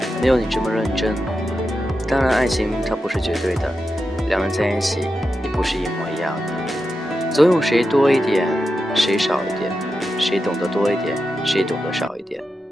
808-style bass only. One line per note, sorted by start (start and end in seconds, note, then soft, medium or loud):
0.23 0.63 E1 loud
0.85 1.25 A1 loud
1.27 1.70 E2 loud
1.69 1.88 C2 loud
1.90 2.19 A1 loud
2.21 2.30 A1 loud
2.31 2.51 A1 loud
2.52 2.92 E1 loud
3.14 3.54 E2 loud
3.56 3.99 E2 loud
3.98 4.10 G1 loud
4.08 4.18 E2 medium
4.19 4.41 B1 loud
4.39 4.59 F#2 loud
4.60 5.20 F#2 loud
5.23 5.53 B1 loud
5.54 5.64 B1 loud
5.64 5.85 E1 loud